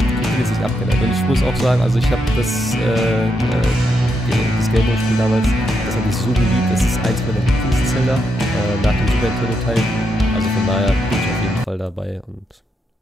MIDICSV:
0, 0, Header, 1, 5, 480
1, 0, Start_track
1, 0, Key_signature, 2, "minor"
1, 0, Tempo, 680272
1, 645, Time_signature, 4, 2, 24, 8
1, 8214, End_track
2, 0, Start_track
2, 0, Title_t, "Tonewheel organ"
2, 0, Program_c, 0, 16
2, 0, Note_on_c, 0, 59, 71
2, 0, Note_on_c, 0, 62, 68
2, 0, Note_on_c, 0, 66, 70
2, 621, Note_off_c, 0, 59, 0
2, 622, Note_off_c, 0, 62, 0
2, 622, Note_off_c, 0, 66, 0
2, 650, Note_on_c, 0, 66, 68
2, 653, Note_on_c, 0, 62, 71
2, 654, Note_on_c, 0, 59, 75
2, 2352, Note_on_c, 0, 55, 63
2, 2369, Note_on_c, 0, 57, 65
2, 2378, Note_off_c, 0, 59, 0
2, 2386, Note_on_c, 0, 59, 65
2, 2409, Note_on_c, 0, 60, 66
2, 2418, Note_off_c, 0, 62, 0
2, 2427, Note_on_c, 0, 62, 68
2, 2450, Note_on_c, 0, 64, 64
2, 2463, Note_on_c, 0, 65, 65
2, 2488, Note_on_c, 0, 67, 64
2, 2507, Note_on_c, 0, 69, 66
2, 2532, Note_on_c, 0, 71, 65
2, 2534, Note_off_c, 0, 55, 0
2, 2543, Note_off_c, 0, 57, 0
2, 2547, Note_on_c, 0, 72, 68
2, 2549, Note_off_c, 0, 66, 0
2, 2551, Note_off_c, 0, 59, 0
2, 2553, Note_off_c, 0, 62, 0
2, 2562, Note_off_c, 0, 60, 0
2, 2562, Note_on_c, 0, 62, 68
2, 2566, Note_on_c, 0, 66, 69
2, 2569, Note_on_c, 0, 59, 74
2, 2583, Note_off_c, 0, 64, 0
2, 2590, Note_off_c, 0, 65, 0
2, 2602, Note_off_c, 0, 67, 0
2, 2612, Note_off_c, 0, 69, 0
2, 2624, Note_off_c, 0, 71, 0
2, 2632, Note_off_c, 0, 72, 0
2, 4464, Note_off_c, 0, 62, 0
2, 4467, Note_off_c, 0, 66, 0
2, 4468, Note_off_c, 0, 59, 0
2, 4490, Note_on_c, 0, 62, 74
2, 4492, Note_on_c, 0, 54, 71
2, 4493, Note_on_c, 0, 59, 69
2, 6388, Note_off_c, 0, 62, 0
2, 6389, Note_off_c, 0, 54, 0
2, 6390, Note_off_c, 0, 59, 0
2, 6406, Note_on_c, 0, 59, 70
2, 6410, Note_on_c, 0, 62, 70
2, 6414, Note_on_c, 0, 66, 77
2, 8214, Note_off_c, 0, 59, 0
2, 8214, Note_off_c, 0, 62, 0
2, 8214, Note_off_c, 0, 66, 0
2, 8214, End_track
3, 0, Start_track
3, 0, Title_t, "Overdriven electric guitar"
3, 0, Program_c, 1, 29
3, 0, Note_on_c, 1, 47, 102
3, 158, Note_off_c, 1, 47, 0
3, 161, Note_on_c, 1, 45, 110
3, 467, Note_off_c, 1, 45, 0
3, 474, Note_on_c, 1, 47, 72
3, 610, Note_off_c, 1, 47, 0
3, 641, Note_on_c, 1, 54, 101
3, 947, Note_off_c, 1, 54, 0
3, 954, Note_on_c, 1, 47, 99
3, 1115, Note_off_c, 1, 47, 0
3, 1123, Note_on_c, 1, 47, 70
3, 1375, Note_off_c, 1, 47, 0
3, 1433, Note_on_c, 1, 50, 99
3, 1597, Note_off_c, 1, 50, 0
3, 1601, Note_on_c, 1, 57, 108
3, 1907, Note_off_c, 1, 57, 0
3, 1918, Note_on_c, 1, 47, 100
3, 2080, Note_off_c, 1, 47, 0
3, 2087, Note_on_c, 1, 45, 107
3, 2390, Note_off_c, 1, 45, 0
3, 2396, Note_on_c, 1, 47, 99
3, 2555, Note_off_c, 1, 47, 0
3, 2563, Note_on_c, 1, 47, 104
3, 2868, Note_off_c, 1, 47, 0
3, 2877, Note_on_c, 1, 47, 70
3, 3011, Note_off_c, 1, 47, 0
3, 3042, Note_on_c, 1, 45, 102
3, 3348, Note_off_c, 1, 45, 0
3, 3359, Note_on_c, 1, 57, 99
3, 3830, Note_off_c, 1, 57, 0
3, 3839, Note_on_c, 1, 47, 109
3, 4001, Note_off_c, 1, 47, 0
3, 4008, Note_on_c, 1, 45, 102
3, 4311, Note_off_c, 1, 45, 0
3, 4321, Note_on_c, 1, 47, 73
3, 4453, Note_off_c, 1, 47, 0
3, 4482, Note_on_c, 1, 54, 102
3, 4788, Note_off_c, 1, 54, 0
3, 4797, Note_on_c, 1, 47, 98
3, 4960, Note_off_c, 1, 47, 0
3, 4970, Note_on_c, 1, 47, 75
3, 5218, Note_off_c, 1, 47, 0
3, 5276, Note_on_c, 1, 50, 100
3, 5439, Note_off_c, 1, 50, 0
3, 5451, Note_on_c, 1, 47, 103
3, 5752, Note_off_c, 1, 47, 0
3, 5764, Note_on_c, 1, 47, 77
3, 5895, Note_off_c, 1, 47, 0
3, 5926, Note_on_c, 1, 52, 108
3, 6230, Note_off_c, 1, 52, 0
3, 6240, Note_on_c, 1, 47, 103
3, 6397, Note_off_c, 1, 47, 0
3, 6405, Note_on_c, 1, 47, 106
3, 6709, Note_off_c, 1, 47, 0
3, 6720, Note_on_c, 1, 47, 78
3, 6853, Note_off_c, 1, 47, 0
3, 6892, Note_on_c, 1, 45, 110
3, 7192, Note_off_c, 1, 45, 0
3, 7199, Note_on_c, 1, 57, 100
3, 7669, Note_off_c, 1, 57, 0
3, 7673, Note_on_c, 1, 47, 110
3, 7836, Note_off_c, 1, 47, 0
3, 7839, Note_on_c, 1, 45, 113
3, 8146, Note_off_c, 1, 45, 0
3, 8155, Note_on_c, 1, 47, 78
3, 8214, Note_off_c, 1, 47, 0
3, 8214, End_track
4, 0, Start_track
4, 0, Title_t, "Fingered electric bass"
4, 0, Program_c, 2, 33
4, 1, Note_on_c, 2, 35, 91
4, 155, Note_off_c, 2, 35, 0
4, 167, Note_on_c, 2, 33, 98
4, 458, Note_off_c, 2, 33, 0
4, 489, Note_on_c, 2, 35, 78
4, 639, Note_off_c, 2, 35, 0
4, 648, Note_on_c, 2, 42, 94
4, 938, Note_off_c, 2, 42, 0
4, 959, Note_on_c, 2, 35, 90
4, 1114, Note_off_c, 2, 35, 0
4, 1131, Note_on_c, 2, 35, 75
4, 1420, Note_off_c, 2, 35, 0
4, 1442, Note_on_c, 2, 38, 99
4, 1595, Note_off_c, 2, 38, 0
4, 1607, Note_on_c, 2, 45, 93
4, 1898, Note_off_c, 2, 45, 0
4, 1921, Note_on_c, 2, 35, 96
4, 2075, Note_off_c, 2, 35, 0
4, 2092, Note_on_c, 2, 33, 90
4, 2380, Note_off_c, 2, 33, 0
4, 2404, Note_on_c, 2, 35, 90
4, 2557, Note_off_c, 2, 35, 0
4, 2565, Note_on_c, 2, 35, 102
4, 2857, Note_off_c, 2, 35, 0
4, 2889, Note_on_c, 2, 35, 78
4, 3040, Note_off_c, 2, 35, 0
4, 3050, Note_on_c, 2, 33, 83
4, 3340, Note_off_c, 2, 33, 0
4, 3363, Note_on_c, 2, 45, 106
4, 3813, Note_off_c, 2, 45, 0
4, 3841, Note_on_c, 2, 35, 95
4, 3995, Note_off_c, 2, 35, 0
4, 4015, Note_on_c, 2, 33, 91
4, 4302, Note_off_c, 2, 33, 0
4, 4329, Note_on_c, 2, 35, 78
4, 4479, Note_off_c, 2, 35, 0
4, 4489, Note_on_c, 2, 42, 104
4, 4779, Note_off_c, 2, 42, 0
4, 4800, Note_on_c, 2, 35, 94
4, 4954, Note_off_c, 2, 35, 0
4, 4972, Note_on_c, 2, 35, 74
4, 5260, Note_off_c, 2, 35, 0
4, 5279, Note_on_c, 2, 38, 107
4, 5434, Note_off_c, 2, 38, 0
4, 5449, Note_on_c, 2, 35, 101
4, 5739, Note_off_c, 2, 35, 0
4, 5762, Note_on_c, 2, 35, 84
4, 5915, Note_off_c, 2, 35, 0
4, 5926, Note_on_c, 2, 40, 93
4, 6217, Note_off_c, 2, 40, 0
4, 6241, Note_on_c, 2, 35, 96
4, 6395, Note_off_c, 2, 35, 0
4, 6405, Note_on_c, 2, 35, 100
4, 6696, Note_off_c, 2, 35, 0
4, 6723, Note_on_c, 2, 35, 80
4, 6876, Note_off_c, 2, 35, 0
4, 6883, Note_on_c, 2, 33, 93
4, 7175, Note_off_c, 2, 33, 0
4, 7200, Note_on_c, 2, 45, 103
4, 7651, Note_off_c, 2, 45, 0
4, 7682, Note_on_c, 2, 35, 96
4, 7835, Note_off_c, 2, 35, 0
4, 7844, Note_on_c, 2, 33, 94
4, 8136, Note_off_c, 2, 33, 0
4, 8161, Note_on_c, 2, 35, 83
4, 8214, Note_off_c, 2, 35, 0
4, 8214, End_track
5, 0, Start_track
5, 0, Title_t, "Drums"
5, 1, Note_on_c, 9, 51, 72
5, 2, Note_on_c, 9, 36, 98
5, 71, Note_off_c, 9, 51, 0
5, 73, Note_off_c, 9, 36, 0
5, 167, Note_on_c, 9, 51, 100
5, 174, Note_on_c, 9, 38, 110
5, 237, Note_off_c, 9, 51, 0
5, 244, Note_off_c, 9, 38, 0
5, 482, Note_on_c, 9, 51, 67
5, 553, Note_off_c, 9, 51, 0
5, 646, Note_on_c, 9, 51, 101
5, 648, Note_on_c, 9, 36, 103
5, 717, Note_off_c, 9, 51, 0
5, 719, Note_off_c, 9, 36, 0
5, 960, Note_on_c, 9, 36, 91
5, 961, Note_on_c, 9, 51, 69
5, 1030, Note_off_c, 9, 36, 0
5, 1031, Note_off_c, 9, 51, 0
5, 1123, Note_on_c, 9, 51, 90
5, 1130, Note_on_c, 9, 38, 103
5, 1193, Note_off_c, 9, 51, 0
5, 1200, Note_off_c, 9, 38, 0
5, 1436, Note_on_c, 9, 51, 72
5, 1439, Note_on_c, 9, 36, 104
5, 1507, Note_off_c, 9, 51, 0
5, 1510, Note_off_c, 9, 36, 0
5, 1602, Note_on_c, 9, 51, 99
5, 1605, Note_on_c, 9, 36, 101
5, 1672, Note_off_c, 9, 51, 0
5, 1675, Note_off_c, 9, 36, 0
5, 1912, Note_on_c, 9, 51, 70
5, 1983, Note_off_c, 9, 51, 0
5, 2088, Note_on_c, 9, 38, 65
5, 2158, Note_off_c, 9, 38, 0
5, 2401, Note_on_c, 9, 45, 89
5, 2471, Note_off_c, 9, 45, 0
5, 2482, Note_on_c, 9, 43, 85
5, 2552, Note_off_c, 9, 43, 0
5, 2565, Note_on_c, 9, 49, 114
5, 2565, Note_on_c, 9, 57, 77
5, 2566, Note_on_c, 9, 36, 106
5, 2636, Note_off_c, 9, 49, 0
5, 2636, Note_off_c, 9, 57, 0
5, 2637, Note_off_c, 9, 36, 0
5, 2881, Note_on_c, 9, 57, 58
5, 2951, Note_off_c, 9, 57, 0
5, 3043, Note_on_c, 9, 57, 75
5, 3050, Note_on_c, 9, 38, 109
5, 3114, Note_off_c, 9, 57, 0
5, 3121, Note_off_c, 9, 38, 0
5, 3361, Note_on_c, 9, 36, 108
5, 3362, Note_on_c, 9, 57, 59
5, 3432, Note_off_c, 9, 36, 0
5, 3432, Note_off_c, 9, 57, 0
5, 3528, Note_on_c, 9, 57, 90
5, 3599, Note_off_c, 9, 57, 0
5, 3841, Note_on_c, 9, 36, 107
5, 3841, Note_on_c, 9, 57, 59
5, 3911, Note_off_c, 9, 57, 0
5, 3912, Note_off_c, 9, 36, 0
5, 4005, Note_on_c, 9, 57, 83
5, 4012, Note_on_c, 9, 38, 107
5, 4075, Note_off_c, 9, 57, 0
5, 4082, Note_off_c, 9, 38, 0
5, 4323, Note_on_c, 9, 57, 63
5, 4394, Note_off_c, 9, 57, 0
5, 4488, Note_on_c, 9, 57, 81
5, 4489, Note_on_c, 9, 36, 104
5, 4559, Note_off_c, 9, 36, 0
5, 4559, Note_off_c, 9, 57, 0
5, 4800, Note_on_c, 9, 57, 56
5, 4801, Note_on_c, 9, 36, 95
5, 4871, Note_off_c, 9, 57, 0
5, 4872, Note_off_c, 9, 36, 0
5, 4966, Note_on_c, 9, 57, 73
5, 4973, Note_on_c, 9, 38, 101
5, 5037, Note_off_c, 9, 57, 0
5, 5044, Note_off_c, 9, 38, 0
5, 5282, Note_on_c, 9, 36, 113
5, 5285, Note_on_c, 9, 57, 66
5, 5353, Note_off_c, 9, 36, 0
5, 5355, Note_off_c, 9, 57, 0
5, 5447, Note_on_c, 9, 36, 108
5, 5448, Note_on_c, 9, 57, 85
5, 5518, Note_off_c, 9, 36, 0
5, 5518, Note_off_c, 9, 57, 0
5, 5758, Note_on_c, 9, 57, 57
5, 5829, Note_off_c, 9, 57, 0
5, 5925, Note_on_c, 9, 57, 80
5, 5932, Note_on_c, 9, 38, 118
5, 5996, Note_off_c, 9, 57, 0
5, 6003, Note_off_c, 9, 38, 0
5, 6238, Note_on_c, 9, 36, 102
5, 6238, Note_on_c, 9, 57, 58
5, 6308, Note_off_c, 9, 57, 0
5, 6309, Note_off_c, 9, 36, 0
5, 6405, Note_on_c, 9, 36, 99
5, 6405, Note_on_c, 9, 57, 78
5, 6476, Note_off_c, 9, 36, 0
5, 6476, Note_off_c, 9, 57, 0
5, 6717, Note_on_c, 9, 57, 54
5, 6787, Note_off_c, 9, 57, 0
5, 6885, Note_on_c, 9, 57, 78
5, 6892, Note_on_c, 9, 38, 110
5, 6956, Note_off_c, 9, 57, 0
5, 6963, Note_off_c, 9, 38, 0
5, 7197, Note_on_c, 9, 57, 62
5, 7198, Note_on_c, 9, 36, 101
5, 7267, Note_off_c, 9, 57, 0
5, 7268, Note_off_c, 9, 36, 0
5, 7367, Note_on_c, 9, 57, 79
5, 7437, Note_off_c, 9, 57, 0
5, 7678, Note_on_c, 9, 36, 102
5, 7678, Note_on_c, 9, 57, 64
5, 7749, Note_off_c, 9, 36, 0
5, 7749, Note_off_c, 9, 57, 0
5, 7846, Note_on_c, 9, 57, 90
5, 7854, Note_on_c, 9, 38, 113
5, 7917, Note_off_c, 9, 57, 0
5, 7924, Note_off_c, 9, 38, 0
5, 8162, Note_on_c, 9, 57, 63
5, 8214, Note_off_c, 9, 57, 0
5, 8214, End_track
0, 0, End_of_file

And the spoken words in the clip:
ich bin jetzt nicht abgeneigt. Und ich muss auch sagen, also ich habe das, äh, äh, ge- das Gameboy-Spiel damals, das habe ich so geliebt. Das ist eins meiner Lieblings-Zelda äh, nach dem Super Nintendo-Teil. Also von daher bin ich auf jeden Fall dabei und